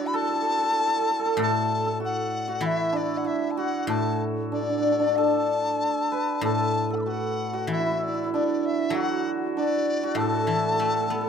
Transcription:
0.00 0.76 F#3 medium
0.00 2.92 D4 medium
0.00 2.61 E4 medium
0.00 1.99 F#4 medium
0.06 0.17 B5 medium
0.14 0.21 A4 loud
0.14 1.39 A5 loud
0.22 0.28 A4 medium
0.29 0.34 A4 medium
0.35 0.41 A4 medium
0.42 0.50 A4 medium
0.50 0.57 A4 medium
0.57 0.63 A4 medium
0.63 0.70 A4 medium
0.70 0.79 A4 medium
0.80 0.87 A4 soft
0.88 0.96 A4 medium
0.96 1.00 A4 medium
1.01 1.10 A4 medium
1.10 1.19 A4 medium
1.19 1.25 A4 medium
1.26 1.39 A4 medium
1.37 3.25 A2 medium
1.37 1.86 A4 loud
1.42 1.99 A5 loud
1.86 3.89 A4 medium
2.00 2.47 F#4 medium
2.05 2.67 F#5 loud
2.48 3.57 F#4 medium
2.61 4.51 E3 medium
2.61 3.24 E4 medium
2.66 2.98 E5 medium
2.92 4.51 D4 medium
2.97 3.19 D5 medium
3.17 3.28 F#5 medium
3.24 6.72 E4 medium
3.24 3.52 E5 medium
3.51 3.59 A5 medium
3.57 6.81 F#4 medium
3.57 3.88 F#5 medium
3.87 5.80 A2 medium
3.87 5.17 A4 medium
3.87 4.23 A5 medium
4.52 4.61 D4 medium
4.52 5.18 D5 medium
4.61 4.69 D4 soft
4.69 4.78 D4 soft
4.78 4.85 D4 medium
4.85 4.91 D4 medium
4.92 4.99 D4 soft
5.00 5.06 D4 medium
5.06 8.33 D4 soft
5.16 6.45 A4 medium
5.16 6.44 A5 loud
6.12 8.84 B4 medium
6.41 8.30 A2 medium
6.41 6.90 A4 medium
6.41 6.92 A5 loud
6.90 8.89 A4 medium
6.90 6.95 F#5 soft
6.94 6.98 E6 soft
6.98 7.04 B5 soft
6.98 7.00 D6 soft
7.05 7.53 F#4 medium
7.05 7.70 F#5 medium
7.05 7.10 A5 medium
7.53 8.94 F#4 medium
7.67 9.54 E3 medium
7.72 7.79 E4 medium
7.72 7.96 E5 medium
7.80 7.86 E4 medium
7.86 7.91 E4 medium
7.92 7.98 E4 medium
7.96 8.07 E4 medium
7.96 8.05 E5 medium
8.03 8.33 D5 medium
8.08 8.14 E4 medium
8.14 8.24 E4 medium
8.24 8.26 E4 medium
8.24 11.29 E4 soft
8.33 9.56 D4 medium
8.33 8.67 D5 medium
8.66 8.97 E5 medium
8.90 10.78 F#3 medium
8.90 10.19 A4 medium
8.94 10.03 F#4 medium
8.94 9.30 F#5 loud
9.57 11.29 D4 medium
9.57 10.18 D5 loud
10.03 11.29 F#4 medium
10.15 11.29 A2 medium
10.15 11.29 A5 loud
10.20 10.25 A4 medium
10.25 10.32 A4 medium
10.33 10.41 A4 medium
10.41 10.50 A4 medium
10.47 11.29 E3 soft
10.47 10.56 A4 medium
10.56 10.64 A4 medium
10.64 10.73 A4 medium
10.73 10.78 A4 soft
10.78 11.29 A3 medium
10.78 10.85 A4 soft
10.85 10.93 A4 medium
10.94 11.00 A4 medium
11.00 11.07 A4 medium
11.07 11.29 B3 medium
11.07 11.14 A4 medium
11.14 11.21 A4 medium
11.21 11.27 A4 medium

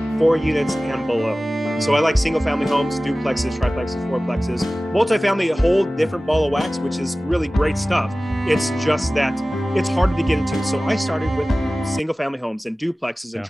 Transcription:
0.00 1.13 D2 medium
0.00 1.13 D3 soft
0.00 0.21 A3 medium
0.00 0.62 A3 medium
0.00 0.63 D4 medium
0.00 0.63 F4 medium
0.00 7.52 F4 medium
0.00 0.63 A4 medium
0.00 7.52 A4 medium
0.00 3.59 D5 medium
0.00 1.64 A5 medium
0.20 1.20 C4 loud
0.43 floor tom soft
0.67 1.61 A3 medium
0.67 1.61 D4 medium
0.67 1.61 F4 medium
0.67 1.62 C5 medium
0.67 snare medium
1.16 2.11 A2 medium
1.16 2.17 D4 loud
1.65 2.59 A3 medium
1.65 2.59 D4 medium
1.65 2.59 F4 medium
1.65 2.60 A4 medium
1.65 3.60 G5 medium
2.15 3.59 D2 medium
2.15 3.17 C4 loud
2.15 kick medium
2.40 floor tom soft
2.62 3.57 A3 medium
2.62 3.57 D4 medium
2.62 3.57 F4 medium
2.62 3.58 A4 medium
2.62 snare medium
3.15 3.64 B3 medium
3.38 floor tom medium
3.62 5.06 F2 medium
3.62 4.56 A3 medium
3.62 5.08 A3 medium
3.62 4.56 C4 medium
3.62 4.56 F4 medium
3.62 4.57 A4 medium
3.62 7.52 A5 medium
3.62 kick loud
3.62 floor tom medium
4.37 floor tom medium
4.59 5.54 A3 medium
4.59 5.54 C4 medium
4.59 5.54 F4 medium
4.59 5.54 A4 medium
4.59 snare loud
5.10 6.09 C3 medium
5.58 6.52 A3 medium
5.58 6.52 C4 medium
5.58 6.53 F4 medium
5.58 6.53 A4 medium
5.58 kick medium
6.08 7.52 F2 medium
6.33 floor tom medium
6.56 7.50 A3 medium
6.56 7.51 C4 medium
6.56 7.51 F4 medium
6.56 7.51 B4 medium
6.56 snare medium
7.31 floor tom medium
7.54 8.99 G2 medium
7.54 9.04 G2 loud
7.54 8.49 C3 medium
7.54 8.49 G3 medium
7.54 8.49 D4 medium
7.54 11.99 G4 medium
7.54 8.49 G4 medium
7.54 11.99 D5 medium
7.54 11.99 C6 medium
7.54 kick loud
7.54 floor tom loud
7.58 8.03 G3 medium
8.08 9.06 B3 loud
8.30 floor tom medium
8.53 9.47 C3 medium
8.53 9.47 G3 medium
8.53 9.48 D4 medium
8.53 9.48 E4 medium
8.53 snare loud
9.03 9.49 D2 medium
9.03 11.99 C4 loud
9.03 floor tom medium
9.52 11.46 G2 loud
9.52 10.46 G3 medium
9.52 10.46 C4 medium
9.52 10.46 D4 medium
9.52 10.47 G4 medium
10.02 kick medium
10.27 floor tom medium
10.51 11.45 G3 medium
10.51 11.45 C4 medium
10.51 11.45 D4 medium
10.51 11.45 G4 medium
10.51 snare medium
11.26 floor tom medium
11.49 11.99 G2 medium
11.49 11.99 G3 loud
11.49 11.99 C4 loud
11.49 11.99 D4 loud
11.49 11.99 E4 loud
11.49 kick medium
11.49 floor tom medium

